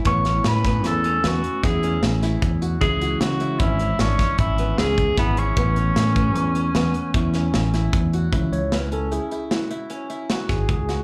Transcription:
<<
  \new Staff \with { instrumentName = "Tenor saxophone" } { \time 7/4 \key cis \minor \tempo 4 = 152 cis''4 b'4 a'4 fis'4 gis'4 r2 | gis'4 fis'4 e'4 cis'4 e'4 gis'4 b8 cis'8~ | cis'1. r4 | r1. r4 | }
  \new Staff \with { instrumentName = "Qanun" } { \time 7/4 \key cis \minor b8 cis'8 cis'8 b4 cis'8 b4 e'8 cis'4 e'4 fis'8 | e'8 fis'4 e'8 cis'8 cis'8 d'8 cis'4 b8 cis'4 e'8 e'8 | b8 cis'8 cis'8 b4 cis'8 b4 e'8 cis'4 e'4 fis'8 | e'4 cis'8 cis'8 e'8 e'8 fis'8 e'8 cis'8 e'8 fis'8 gis'4 fis'8 | }
  \new Staff \with { instrumentName = "Tine electric piano" } { \time 7/4 \key cis \minor <a b cis' e'>1.~ <a b cis' e'>4 | <e gis cis' e'>1.~ <e gis cis' e'>4 | <e a b cis'>1.~ <e a b cis'>4 | <e gis cis'>8 cis''8 b'8 a'8 gis'4 e'8 r4. fis'4 gis'4 | }
  \new Staff \with { instrumentName = "Fingered electric bass" } { \clef bass \time 7/4 \key cis \minor a,,4 a,4 e,4 e,8 r8 e,4 a,,4 e,4 | cis,4 cis4 gis,,4 gis,,8 r8 gis,,4 cis,4 gis,,4 | a,,4 a,4 e,4 e,8 r8 e,4 a,,4 e,4 | cis,8 cis,2 r2. gis,,8 cis,4 | }
  \new DrumStaff \with { instrumentName = "Drums" } \drummode { \time 7/4 <hh bd>8 <hh sn>8 <hh sn>8 <hh bd sn>8 <hh sn>8 hh8 <hh sn>8 hh8 <hh bd sn>8 hh8 <hh sn>8 <hh sn>8 <hh bd>8 hh8 | <hh bd>8 hh8 <hh sn>8 hh8 <hh bd>8 hh8 <hh sn>8 <hh bd sn>8 <hh bd>8 hh8 <hh sn>8 <hh bd>8 <hh bd sn>8 hh8 | <hh bd>8 hh8 <hh sn>8 <hh bd>8 hh8 hh8 <hh sn>8 hh8 <hh bd>8 <hh sn>8 <hh sn>8 <hh sn>8 <hh bd>8 hh8 | <hh bd>8 hh8 <hh sn>8 hh8 hh8 hh8 <hh sn>8 hh8 hh8 hh8 <hh sn>8 <hh bd sn>8 <hh bd>8 <hh sn>8 | }
>>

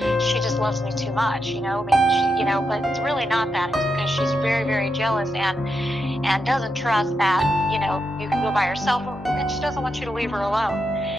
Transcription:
<<
  \new Staff \with { instrumentName = "Grand piano" } { \time 4/4 \key g \lydian \tempo 4 = 65 bis'2 g''4 eis''4 | dis''8 cis''2. r8 | a''4 g''4 fis''4. e''8 | }
  \new Staff \with { instrumentName = "Grand piano" } { \clef bass \time 4/4 \key g \lydian ais,,8 cis8 bis8 eis8 eis,8 cis8 bis8 eis8 | fis,,8 c8 c'8 eis8 cis,8 c8 c'8 eis8 | g,,8 d8 b8 g8 d,8 d8 b8 g8 | }
>>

